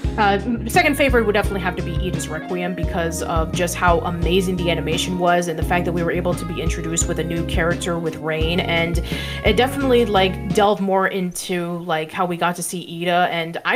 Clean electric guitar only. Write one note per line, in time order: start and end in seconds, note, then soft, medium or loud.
0.03 0.56 C#3 medium
0.03 0.57 F3 medium
0.03 0.57 C4 medium
0.03 0.55 D#4 medium
0.56 1.08 F3 soft
0.56 1.09 D#4 soft
1.09 1.78 F3 medium
1.09 1.81 D#4 medium
1.78 2.12 C#3 medium
1.78 2.12 F3 medium
1.78 2.14 C4 medium
1.78 2.14 D#4 medium
2.13 2.31 C#3 medium
2.13 2.31 F3 medium
2.13 2.31 C4 medium
2.13 2.30 D#4 medium
2.31 2.83 F3 soft
2.31 2.84 C4 soft
2.31 2.83 D#4 medium
2.83 3.35 D#3 medium
2.83 3.36 F#3 medium
2.83 3.36 C#4 medium
2.83 3.36 D#4 medium
2.83 3.34 A#4 medium
3.35 3.87 C#4 soft
3.35 3.88 D#4 soft
3.35 3.88 A#4 medium
3.87 4.56 F#3 medium
3.87 4.58 C#4 medium
3.87 4.59 D#4 medium
3.87 4.59 A#4 medium
4.57 4.91 F#3 medium
4.57 4.92 C#4 medium
4.57 4.93 D#4 medium
4.57 4.93 A#4 medium
4.92 5.10 F#3 medium
4.92 5.10 C#4 medium
4.92 5.10 D#4 medium
4.92 5.08 A#4 medium
5.09 5.63 C#4 soft
5.09 5.63 D#4 soft
5.09 5.62 A#4 medium
5.62 6.15 C#3 medium
5.62 6.15 F3 medium
5.62 6.15 C4 medium
5.62 6.13 D#4 medium
6.14 6.66 F3 soft
6.14 6.67 C4 soft
6.14 6.67 D#4 medium
6.67 7.36 F3 medium
6.67 7.36 C4 medium
6.67 7.37 D#4 medium
7.35 7.69 C#3 medium
7.35 7.71 F3 medium
7.35 7.72 C4 medium
7.35 7.72 D#4 medium
7.71 7.89 C#3 medium
7.71 7.89 F3 medium
7.71 7.88 C4 medium
7.71 7.87 D#4 medium
7.88 8.41 F3 soft
7.88 8.41 C4 soft
7.88 8.41 D#4 medium
8.41 8.93 F#2 medium
8.41 8.94 C#3 medium
8.41 8.94 F3 medium
8.41 8.93 A#3 medium
8.41 8.92 C#4 medium
8.93 9.45 F3 soft
8.93 9.46 A#3 soft
8.93 9.45 C#4 soft
9.45 10.13 C#3 medium
9.45 10.15 F3 medium
9.45 10.15 A#3 medium
9.45 10.17 C#4 medium
10.14 10.48 C#3 medium
10.14 10.49 F3 medium
10.14 10.50 A#3 medium
10.14 10.51 C#4 medium
10.50 10.65 C#3 medium
10.50 10.65 F3 medium
10.50 10.65 A#3 medium
10.50 10.65 C#4 medium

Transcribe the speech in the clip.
uh, second favorite would definitely have to be Eda's Requiem because of just how amazing the animation was and the fact that we were able to be introduced with a new character with Raine, and it definitely like delved more into like how we got to see Eda, and I